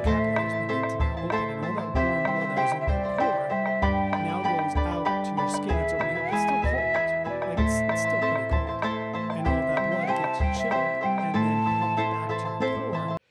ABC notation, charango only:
X:1
M:3/4
L:1/16
Q:1/4=96
K:Am
V:1 name="Charango"
[EAcea]2 [Ecea] [Eca] [EAcea]2 [Ecea] [Eca] [EAcea]2 [Ecea] [Eca] | [EGceg]2 [Eceg] [Ecg] [EGceg]2 [Eceg] [Ecg] [EGceg]2 [Eceg] [Ecg] | [GBdgb]2 [Bdgb] [Bdb] [GBdgb]2 [Bdgb] [Bdb] [GBdgb]2 [Bdgb] [Bdb] | [E^GBe^g]2 [EBeg] [EBg] [EGBeg]2 [EBeg] [EBg] [EGBeg]2 [EBeg] [EBg] |
[EAcea]2 [Ecea] [Eca] [EAcea]2 [Ecea] [Eca] [EAcea]2 [Ecea] [Eca] | [EGceg]2 [Eceg] [Ecg] [EGceg]2 [Eceg] [Ecg] [EGceg]2 [Eceg] [Ecg] | [EAcea]2 [Ecea] [Eca] [EAcea]2 [Ecea] [Eca] [EAcea]2 [Ecea] [Eca] |]